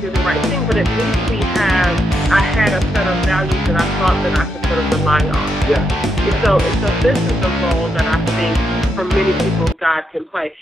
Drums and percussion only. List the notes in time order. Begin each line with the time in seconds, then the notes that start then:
0.16 kick
0.43 snare, china
0.72 kick
0.86 kick
1.00 china
1.14 kick
1.28 kick
1.42 kick
1.55 snare, china
1.70 kick
1.84 kick
1.98 kick
2.12 kick, china, crash
2.26 kick
2.40 kick
2.54 kick
2.67 snare, china
2.82 kick
2.96 kick
3.23 kick, china
3.52 kick
3.66 kick
3.79 snare, china
4.08 kick
4.36 kick, china
4.64 kick
4.92 snare, china
5.20 kick
5.34 kick
5.47 china
5.62 kick
5.76 kick
5.90 kick
6.04 snare, china
6.18 kick
6.31 kick
6.45 kick
6.59 kick, crash, china
6.74 kick
6.88 kick
7.02 kick
7.15 snare, china
7.29 kick
7.43 kick
7.71 kick, china
7.99 kick
8.13 kick
8.27 snare, china
8.55 kick
8.83 kick, china
9.11 kick
9.40 snare, china
9.67 kick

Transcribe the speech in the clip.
do the right thing. But at least we have I had a set of values that I thought that I could sort of rely on. Yes. yes so, yes, so yes. this is the role that I think for many people God can play.